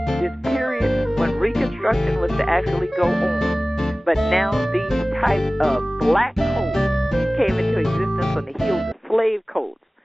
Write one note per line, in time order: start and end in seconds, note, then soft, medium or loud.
0.00 0.59 D2 medium
0.00 0.31 F5 medium
0.07 0.18 D3 medium
0.07 0.18 F3 medium
0.07 0.19 C4 medium
0.07 0.19 D4 medium
0.07 0.19 A4 medium
0.44 0.55 D3 medium
0.44 0.55 F3 medium
0.44 0.55 C4 medium
0.44 0.56 D4 medium
0.44 0.56 A4 medium
0.44 0.69 E5 medium
0.67 0.82 D5 medium
0.80 1.69 G1 medium
0.80 1.02 D3 medium
0.80 1.02 F3 medium
0.80 1.02 A#3 medium
0.80 1.02 D4 medium
0.80 1.02 G4 medium
0.80 1.07 C5 loud
1.05 1.56 A#4 loud
1.17 1.29 D3 medium
1.17 1.29 F3 medium
1.17 1.29 A#3 medium
1.17 1.29 D4 medium
1.17 1.29 G4 medium
1.55 1.66 D3 medium
1.55 1.66 F3 medium
1.55 1.66 A#3 medium
1.55 1.67 D4 medium
1.55 1.77 F4 medium
1.55 1.67 G4 medium
1.79 1.92 G4 medium
1.91 2.80 A1 medium
1.91 2.13 C#3 medium
1.91 2.13 E3 medium
1.91 2.14 A3 medium
1.91 2.14 C#4 medium
1.91 2.14 G4 medium
1.91 2.27 A4 medium
2.29 2.40 C#3 medium
2.29 2.40 E3 medium
2.29 2.40 A3 medium
2.29 2.41 C#4 medium
2.29 2.40 G4 medium
2.29 2.55 G4 medium
2.54 2.90 A4 medium
2.66 2.77 C#3 medium
2.66 2.77 E3 medium
2.66 2.78 A3 medium
2.66 2.78 C#4 medium
2.66 2.78 G4 medium
2.92 3.08 C#5 medium
3.02 3.92 D2 medium
3.02 3.24 D3 medium
3.02 3.24 F3 medium
3.02 3.24 C4 medium
3.02 3.24 D4 medium
3.02 3.25 A4 medium
3.02 4.01 D5 medium
3.41 3.52 D3 medium
3.41 3.52 F3 medium
3.41 3.52 C4 medium
3.41 3.52 D4 medium
3.41 3.52 A4 medium
3.78 3.89 D3 medium
3.78 3.89 F3 medium
3.78 3.89 C4 medium
3.78 3.89 D4 medium
3.78 3.89 A4 medium
4.15 4.44 D2 medium
4.15 4.36 D3 medium
4.15 4.36 F3 medium
4.15 4.36 C4 medium
4.15 4.36 D4 medium
4.15 4.36 A4 medium
4.15 4.55 E5 loud
4.52 4.83 A#1 medium
4.52 4.63 D3 medium
4.52 4.63 F3 medium
4.52 4.63 C4 medium
4.52 4.63 D4 medium
4.52 4.63 A4 medium
4.52 4.90 D5 medium
4.89 5.20 A1 medium
4.89 5.00 D3 medium
4.89 5.01 F3 medium
4.89 5.01 C4 medium
4.89 5.01 D4 medium
4.89 5.01 A4 medium
4.89 5.24 C5 medium
5.26 6.15 G1 medium
5.26 5.47 D3 medium
5.26 5.47 F3 medium
5.26 5.47 A#3 medium
5.26 5.48 D4 medium
5.26 5.47 G4 medium
5.26 5.62 A4 medium
5.63 5.74 D3 medium
5.63 5.74 F3 medium
5.63 5.74 A#3 medium
5.63 5.74 D4 medium
5.63 5.74 G4 medium
5.63 6.19 G4 medium
6.01 6.11 D3 medium
6.01 6.11 F3 medium
6.01 6.12 A#3 medium
6.01 6.12 D4 medium
6.01 6.12 G4 medium
6.36 6.66 E1 medium
6.36 6.58 E3 medium
6.36 6.58 A#3 medium
6.36 6.58 D4 medium
6.36 6.58 G4 medium
6.36 6.73 E5 loud
6.74 7.05 C2 medium
6.74 6.85 E3 medium
6.74 6.85 A#3 medium
6.74 6.85 D4 medium
6.74 6.85 G4 medium
6.74 7.09 D5 loud
7.11 7.43 A#1 medium
7.11 7.22 E3 medium
7.11 7.22 A#3 medium
7.11 7.23 D4 medium
7.11 7.23 G4 medium
7.11 7.46 C5 medium
7.48 8.37 A1 medium
7.48 7.69 C#3 medium
7.48 7.69 E3 medium
7.48 7.69 A3 medium
7.48 7.69 C#4 medium
7.48 7.70 G4 medium
7.48 7.88 A4 medium
7.85 7.96 C#3 medium
7.85 7.96 E3 medium
7.85 7.96 A3 medium
7.85 7.96 C#4 medium
7.85 7.96 G4 medium
7.85 8.45 G4 medium
8.21 8.33 C#3 medium
8.21 8.33 E3 medium
8.21 8.33 A3 medium
8.21 8.33 C#4 medium
8.21 8.33 G4 medium
8.58 8.92 D2 medium
8.58 8.80 D3 medium
8.58 8.80 F3 medium
8.58 8.80 C4 medium
8.58 8.80 D4 medium
8.58 8.80 A4 medium
8.58 8.92 E5 loud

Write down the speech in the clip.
this period when Reconstruction was to actually go on, but now these types of black codes came into existence on the heel of the slave codes,